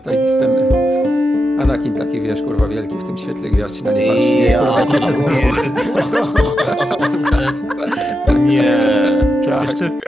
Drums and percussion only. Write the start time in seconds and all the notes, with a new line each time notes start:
0.70 kick
1.65 kick
2.59 kick
3.53 kick
4.48 kick
5.43 kick
6.38 kick
7.32 kick
8.27 kick
9.22 kick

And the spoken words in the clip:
taki ten Anakin taki, wiesz, kurwa, wielki w tym świetle gwiazd się na nie patrzy. Nie, ja, kurwa, kiwa głową. Nie. Tak. Jeszcze,